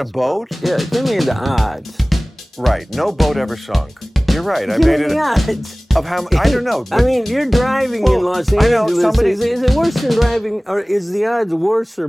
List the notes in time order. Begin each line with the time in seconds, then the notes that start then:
0.51 snare
0.64 snare
0.78 snare
0.92 snare
1.05 snare
1.19 snare
1.31 mid tom
1.46 mid tom
1.58 kick, closed hi-hat
1.85 closed hi-hat, muted conga
1.99 kick, closed hi-hat
2.12 kick, snare, high conga
2.39 closed hi-hat
2.53 closed hi-hat
2.65 kick, closed hi-hat, low conga
2.80 closed hi-hat
2.93 closed hi-hat, muted conga, low conga
3.07 closed hi-hat
3.20 kick, snare, high conga
3.35 high conga
3.47 open hi-hat, high conga
3.62 closed hi-hat
3.75 kick, closed hi-hat
3.89 closed hi-hat
4.01 closed hi-hat, muted conga
4.16 kick, closed hi-hat
4.28 kick, snare, high conga
4.43 closed hi-hat
4.55 closed hi-hat
4.70 closed hi-hat
4.83 kick, closed hi-hat
4.97 closed hi-hat
5.09 closed hi-hat, muted conga, low conga
5.24 closed hi-hat
5.36 kick, snare, high conga
5.51 closed hi-hat, high conga
5.63 open hi-hat, high conga
5.78 closed hi-hat
5.91 kick, closed hi-hat
6.05 closed hi-hat
6.17 closed hi-hat, muted conga
6.32 kick, closed hi-hat
6.45 kick, snare, high conga
6.71 closed hi-hat, muted conga
6.86 closed hi-hat
6.98 kick, closed hi-hat, low conga
7.13 closed hi-hat
7.26 closed hi-hat, muted conga, low conga
7.41 closed hi-hat
7.53 kick, snare, high conga
7.67 high conga
7.80 open hi-hat, high conga
7.94 closed hi-hat
8.06 kick, closed hi-hat
8.34 closed hi-hat, muted conga
8.48 kick, closed hi-hat
8.61 kick, snare, high conga
8.75 closed hi-hat
8.88 closed hi-hat
9.02 closed hi-hat
9.15 kick, closed hi-hat
9.41 closed hi-hat, muted conga, low conga
9.56 closed hi-hat
9.68 kick, snare, high conga
9.81 snare, high conga
9.94 snare, high conga
10.10 snare
10.21 kick, crash, muted conga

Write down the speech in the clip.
a boat, Yeah, give me the odds. right? No boat ever sunk. You're right. I give me the it odds. of how I don't know. I mean, you're driving Well, in Los Angeles. I know, somebody- is, is it worse than driving, or is the odds worse or